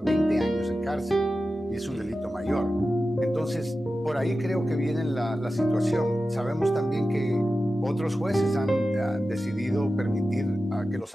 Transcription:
X:1
M:4/4
L:1/16
Q:"Swing 16ths" 1/4=87
K:Bbmix
V:1 name="Nylon-string guitar"
E2 B4 G3 z6 z | F2 c4 B3 z6 z | E2 B4 G3 z6 z | G2 c4 B3 z6 z |]
V:2 name="Tine electric piano"
[CA] z8 z3 e2 g2 | z16 | z16 | z16 |]
V:3 name="Tine electric piano"
[E,,G,B,Fd]6 z8 [E,,G,B,DF]2 | [B,,A,C_DF]6 z2 [B,,A,CDG]2 [B,,A,CDF]4 z2 | [B,,_G,=G,B,Fd]6 z2 [B,,G,B,DF]2 [B,,G,B,DF]4 z2 | [A,,G,B,CE]6 z2 [A,,G,B,CE]2 [A,,G,B,CF]4 z2 |]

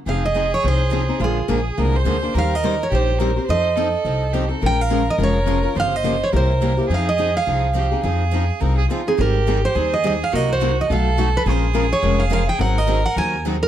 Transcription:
X:1
M:4/4
L:1/8
Q:"Swing" 1/4=211
K:Fm
V:1 name="Steel-string acoustic guitar"
f e2 d c4 | A6- A z | f e2 d c4 | e6- e z |
g f2 e d4 | f e2 d c4 | f e2 f4- f- | f6 z A |
B3 c2 e e f | e c2 e ^e2 z =B | c3 d2 f f g | _g e2 g a2 z B |]
V:2 name="Violin"
A8 | F2 A2 B c3 | B4 G2 B2 | c2 =A4 G A |
B8 | c4 B4 | A6 G2 | A4 B A F2 |
G4 A4 | _G4 =A4 | A8 | B6- B z |]
V:3 name="Steel-string acoustic guitar"
[F,CEA] z [F,CEA] z [F,CEA] z [F,CEA] [CEA] | [=D,F,B,=DA] z [D,F,B,DA] z [D,F,B,DA] z [D,F,B,DA] [B,DA] | [E,G,CGc] z [E,G,CGc] z [E,G,CGc] z [E,G,CGc] [CGc] | [F,CE=A] z [F,CEA] z [F,CEA] z [F,CEA] [CEA] |
[F,A,DFB] z [F,A,DFB] z [F,A,DFB] z [F,A,DFB] [DFB] | [D,F,B,FG] z [D,F,B,FG] z [C,G,B,=EG] z [C,G,B,EG] [B,EG] | [F,CEA] z [F,CEA] z [F,CEA] z [F,CEA] [CEA] | [F,CEA] z [F,CEA] z [F,CEA] z [F,CEA] [CEA] |
[E,G,CEA] z [E,G,CEA] z [E,G,CEA] z [E,G,CEA] z | [C,_G,B,EB] z [C,G,B,EB] z [=B,,^F,=A,^D^F] z [B,,F,A,DF] z | [F,A,DFB] z [F,A,DFB] z [F,A,DFB] z [F,A,DFB] z | [E,_G,CEA] z [E,G,CEA] z [E,G,CEA] z [E,G,CEA] z |]
V:4 name="Steel-string acoustic guitar"
[F,CEA] z [F,CEA] z [F,CEA] z [F,CEA] z | [F,A,=DFB] z [F,A,DFB] z [F,A,DFB] z [F,A,DFB] z | [E,G,B,EGc] z [E,G,B,EGc] z [E,G,B,EGc] z [E,G,B,EGc] z | [F,CE=A] z [F,CEA] z [F,CEA] z [F,CEA] z |
[F,A,DFB] z [F,A,DFB] z [F,A,DFB] z [F,A,DFB] z | [D,F,B,FG] z [D,F,B,FG] z [C,G,B,=EG] z [C,G,B,EG] z | [F,CEA] z [F,CEA] z [F,CEA] z [F,CEA] z | [F,CEA] z [F,CEA] z [F,CEA] z [F,CEA] z |
[E,G,CEA] z [E,G,CEA] z [E,G,CEA] z [E,G,CEA] z | [C,_G,B,EB] z [C,G,B,EB] z [=B,,^F,=A,^D^F=B] z [B,,F,A,DFB] z | [F,A,DFB] z [F,A,DFB] z [F,A,DFB] z [F,A,DFB] z | [E,_G,CEA] z [E,G,CEA] z [E,G,CEA] z [E,G,CEA] z |]
V:5 name="Upright bass" clef=bass
F,,,4 C,,4 | B,,,2 B,,,2 C,,2 =D,,2 | E,,4 B,,,4 | F,,4 C,,4 |
B,,,4 F,,,4 | G,,,4 C,,4 | F,,4 C,,4 | F,,4 C,,2 z2 |
A,,,4 E,,4 | C,,4 =B,,,4 | B,,,4 F,,,4 | A,,,4 E,,4 |]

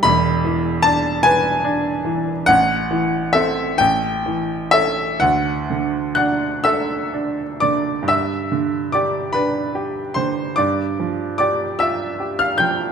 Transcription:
X:1
M:6/8
L:1/16
Q:3/8=48
K:G
V:1 name="Grand piano"
b4 a2 ^g6 | f4 e2 g4 e2 | f4 [ff']2 [ee']4 [dd']2 | [ee']4 [dd']2 [Bb]4 [cc']2 |
[dd']4 [dd']2 [ee']3 [=f=f'] [gg']2 |]
V:2 name="Grand piano" clef=bass
[E,,,E,,]2 E,2 D2 B2 D2 E,2 | A,,,2 E,2 [CA]2 A,,,2 E,2 [^CA]2 | D,,2 D,2 D2 A2 D2 D,2 | G,,2 D,2 G2 D2 G2 D,2 |
G,,2 =F,2 G2 =F2 G2 F,2 |]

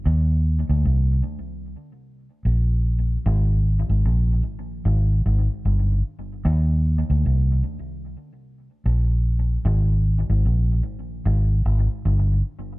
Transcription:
X:1
M:4/4
L:1/16
Q:"Swing 16ths" 1/4=75
K:Eb
V:1 name="Fingered electric bass" clef=bass
E,,3 D,, C,,2 z6 B,,,4 | A,,,3 A,,, B,,,2 z2 A,,,2 A,,, z G,,,2 z2 | E,,3 D,, C,,2 z6 B,,,4 | A,,,3 A,,, B,,,2 z2 A,,,2 A,,, z G,,,2 z2 |]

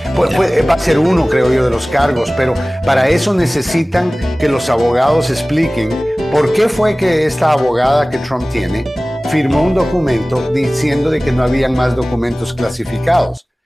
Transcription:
X:1
M:4/4
L:1/16
Q:"Swing" 1/4=215
K:Em
V:1 name="Steel-string acoustic guitar"
(3e2 d2 e2 f2 d2 c2 E2 G2 _B2 | A2 c2 ^d2 ^c2 =d2 =c2 ^d2 =d2 | e12 z4 | z8 z2 B4 ^d2 |
e4 f4 e3 ^c d4 | c4 A4 G2 A2 B4 | B6 z8 z2 | z8 z2 B4 d2 |
e4 f4 e4 c4 | B4 A4 G2 A2 B4 | B6 z8 z2 | z16 |]
V:2 name="Steel-string acoustic guitar"
[C,G,_B,EG]2 z2 [C,G,B,EG]2 z2 [C,G,B,EG]2 z2 [C,G,B,EG]2 z2 | [B,,F,A,^DF]2 z2 [B,,F,A,DF]2 z2 [B,,F,A,DF]2 z2 [B,,F,A,DF]2 z2 | [E,B,DG]2 z2 [E,B,DG]2 z2 [E,B,DG]2 z2 [E,B,DG]2 z2 | [B,,F,A,^DF]2 z2 [B,,F,A,DF]2 z2 [B,,F,A,DF]2 z2 [B,,F,A,DF]2 z2 |
[E,B,DG]2 z2 [E,B,DG]2 z2 [E,B,DG]2 z2 [E,B,DG]2 z2 | [E,G,CEA]2 z2 [E,G,CEA]2 z2 [E,G,CEA]2 z2 [E,G,CEA]2 z2 | [E,B,DG]2 z2 [E,B,DG]2 z2 [E,B,DG]2 z2 [E,B,DG]2 z2 | [E,B,DG]2 z2 [E,B,DG]2 z2 [E,B,DG]2 z2 [E,B,DG]2 z2 |
[E,G,CEA]2 z2 [E,G,CEA]2 z2 [E,G,CEA]2 z2 [E,G,CEA]2 z2 | [E,B,DG]2 z2 [E,B,DG]2 z2 [E,B,DG]2 z2 [E,B,DG]2 z2 | [E,B,DG]2 z2 [E,B,DG]2 z2 [E,B,DG]2 z2 [E,B,DG]2 z2 | [E,B,DG]2 z2 [E,B,DG]2 z2 [E,B,DG]2 z2 [E,B,DG]2 z2 |]
V:3 name="Upright bass" clef=bass
C,,4 _B,,,4 G,,,4 A,,,4 | B,,,2 z2 C,,4 D,,4 ^D,,4 | E,,4 F,,4 G,,4 A,,4 | B,,2 z2 F,,4 A,,4 D,,4 |
E,,8 B,,,8 | A,,,8 E,,,8 | E,,,8 B,,,8 | E,,,8 B,,,8 |
A,,,8 E,,,8 | E,,,8 B,,,8 | E,,,8 B,,,8 | E,,,8 B,,,8 |]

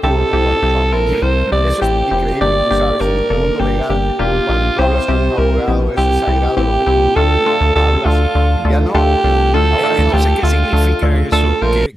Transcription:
X:1
M:4/4
L:1/16
Q:1/4=101
K:Dm
V:1 name="Alto saxophone"
A6 B2 c2 d2 G4 | d4 B4 G2 G2 F4 | c4 B2 z2 G4 G4 | A4 A2 F4 z2 G4 |
A4 G2 F4 z2 A2 B2 |]
V:2 name="Analog polysynth"
[CEG]2 [CEG]2 [CEG]2 [CEA]2 [CEB]2 [CEG]2 [CEG]2 [CEG]2 | [B,DG]2 [B,DG]2 [B,DG]2 [B,DA]2 [B,DG]2 [B,DG]2 [B,DG]2 [B,DG]2 | [CEG]2 [CEG]2 [CEG]2 [CEG]2 [CEG]2 [CEG]2 [CEG]2 [CEG]2 | [A,DFA]2 [A,DFA]2 [A,DFG]2 [A,DFA]2 [A,DFA]2 [A,DFA]2 [A,DFA]2 [A,DFA]2 |
[A,DFA]2 [A,DFA]2 [A,DFA]2 [A,DFA]2 [A,DFA]2 [A,DFA]2 [A,DFA]2 [A,DFc]2 |]
V:3 name="Analog synth bass" clef=bass
C,,2 C,,2 C,,2 B,,,2 C,,2 C,,2 A,,,2 F,,,2 | G,,,2 G,,,2 G,,,2 F,,,2 G,,,2 G,,,2 E,,,2 B,,,2 | C,,2 C,,2 C,,2 B,,,2 C,,2 C,,2 A,,,2 C,,2 | D,,2 z D,, D,,2 D,,2 D,,2 D,,2 D,,2 C,,2 |
D,,2 z D,, D,,2 D,,2 D,,2 D,,2 D,,2 B,,,2 |]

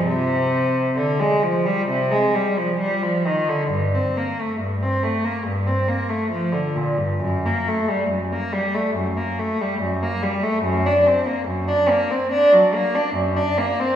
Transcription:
X:1
M:4/4
L:1/16
Q:1/4=70
K:Cm
V:1 name="Cello" clef=bass
C,4 D, A, F, G, C, A, G, F, G, F, E, D, | [K:Gm] G,, C B, A, G,, C A, B, G,, C B, A, F, D, B,, G,, | ^F,, B, A, G, F,, B, G, A, F,, B, A, G, F,, B, G, A, | ^F,, D C B, F,, D B, C D ^F, B, D F,, D B, C |]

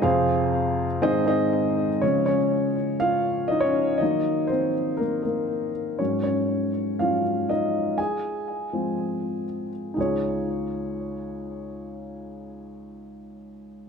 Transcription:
X:1
M:4/4
L:1/16
Q:1/4=121
K:Db
V:1 name="Upright piano"
[CFAcf]6 z2 [CEAce]2 [CEAce]4- [CEAce] z | [Dd]2 [Dd]4 z2 [Ff]4 [Ee] [Dd]3 | [Ee]4 [Cc]4 [B,B]2 [B,B]4 z2 | [Dd]2 [Dd]6 [Ff]4 [Ee]4 |
[Aa]12- [Aa]2 z2 | [EFAd]16- | [EFAd]16 |]
V:2 name="Upright piano" clef=bass
[F,,C,]8 [A,,E,]8 | [D,F,A,]2 z12 z2 | [E,G,B,]6 z8 z2 | [A,,G,]6 z2 [A,,G,D]2 z6 |
z6 [F,A,C]6 z4 | D,,16- | D,,16 |]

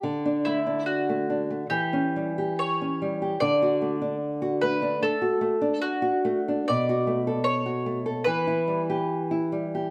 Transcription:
X:1
M:4/4
L:1/16
Q:1/4=74
K:D
V:1 name="Mandolin"
z2 E2 F4 G4 c4 | d6 B2 A4 F4 | d4 c4 B8 |]
V:2 name="Nylon-string guitar"
D, D A, D2 A, D A, E, C G, G2 C G, G | D, F A, D2 F A, D A, F A, D2 F A, D | B,, F A, A2 F A, A E, E G, G2 E G, G |]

